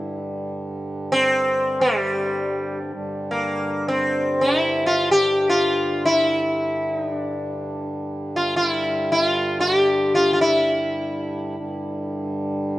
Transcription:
Already playing: G2 D3 E4
1.12 C4
1.81 G3
2.93 G2 D3
3.31 A#3
3.88 C4
4.41 E4
4.86 F4
5.11 G4
5.49 F4
6.05 E4
6.96 D#4
7.19 D4
8.36 F4
8.56 F4
8.68 E4
9.12 E4
9.24 F4
9.60 G4
10.15 F4
10.33 F4
10.41 E4
11.58 G2 D3

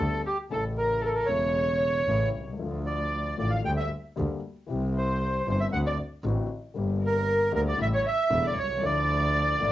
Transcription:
Already playing: A4
0.00 D2 D3 G3 B3 G4
0.26 G4
0.50 A1 A2 C#3 E3 A3 E4 A4
0.78 A#4
1.06 A4 A#4
1.12 A4 A#4
1.18 A#4
1.26 E1 E2 C#3 E3 A3 C#5
1.31 E4 C#5
2.07 A1 A2 C#3 E3 A3 E4
2.35 C2
2.41 B1
2.48 C2
2.53 C#2
2.58 D2 D3 F3 A3 F4
2.86 D5
3.38 A1 A2 D3 F3 A3 F4 D5
3.50 F5
3.55 F5
3.64 D2 D3 G3 A#3 G4 G5
3.77 E5
4.16 D2 D3 G3 A#3 G4
4.67 C2 C3 E3 G3 C4
4.71 G4
4.98 C5
5.47 G1 G2 E3 G3 C4 G4 C5
5.60 E5
5.72 D2 D3 A3 C4 F#4 F#5
5.87 D5
6.24 A1 A2 D3 A3 C4 F#4
6.74 G1 G2 D3 G3 A#3
6.79 G4
7.04 A#4
7.52 D2 D3 G3 A#3 G4 A#4
7.68 D5
7.77 A1 A2 C#3 G3 A3 E4
7.81 E5
7.94 C#5
8.07 E5
8.30 E1 E2 C#3 G3 A3 E4
8.46 D5
8.57 C2 C#5
8.64 B1
8.70 C2
8.77 C#2 D3
8.83 D2 D3 F3 A3 E4 D5
9.59 A1 A2 D3 F3 A3 E4

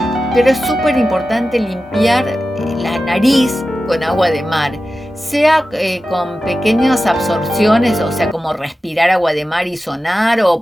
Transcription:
Already playing: D2 F#3 C4 A5
0.00 D#4
0.15 F#5
0.32 G5
0.63 F#5
0.79 D#5
0.95 D5
1.91 G2 G3 A#3 D4 D5
2.58 D#2 G3 A#3 D#4
2.95 C5
3.30 D2 F#3 C4 D#4 A#4
3.68 A4
4.06 G2 G3 A#3 D4 G4
6.04 G4 D#5
6.41 G1 G2 G4 D5
6.79 G3 A#3 D4 A#4 G5
7.14 G1 G2 C5 A5
7.50 G3 A#3 D4 A#4 G5
7.86 G1 G2 A4 F5
8.20 G3 A#3 D4 G4 D#5

